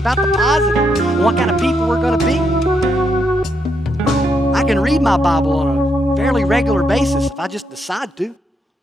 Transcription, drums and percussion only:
0.13 ride soft
0.33 kick soft
0.33 ride medium
0.95 kick soft
0.95 hi-hat pedal medium
0.95 ride medium
1.38 ride soft
1.58 kick soft
1.58 ride medium
2.20 kick soft
2.20 hi-hat pedal medium
2.20 ride medium
2.62 ride soft
2.82 kick soft
2.82 ride medium
3.44 hi-hat pedal medium
3.65 high tom soft
3.86 floor tom medium
4.07 snare medium
4.07 floor tom medium
4.07 splash medium

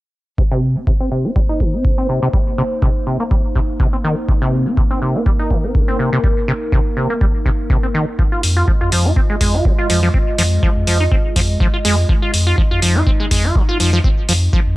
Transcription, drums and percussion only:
0.38 kick loud
0.87 kick loud
1.36 kick loud
1.60 kick medium
1.85 kick loud
2.33 kick loud
2.82 kick loud
3.31 kick loud
3.55 kick medium
3.80 kick loud
4.29 kick loud
4.77 kick loud
5.26 kick loud
5.51 kick medium
5.75 kick loud
6.24 kick loud
6.73 kick loud
7.21 kick loud
7.46 kick medium
7.70 kick loud
8.19 kick loud
8.43 open hi-hat loud
8.68 kick loud
8.92 open hi-hat medium
9.16 kick loud
9.41 kick medium
9.41 open hi-hat medium
9.65 kick loud
9.90 open hi-hat medium
10.14 kick loud
10.38 open hi-hat medium
10.63 kick loud
10.87 open hi-hat medium
11.12 kick loud
11.36 kick medium
11.36 open hi-hat medium
11.60 kick loud
11.85 open hi-hat medium
12.09 kick loud
12.34 open hi-hat medium
12.58 kick loud
12.82 open hi-hat medium
13.07 kick loud
13.31 kick medium
13.31 open hi-hat medium
13.55 kick loud
13.80 open hi-hat medium
14.04 kick loud
14.29 open hi-hat loud
14.53 kick loud

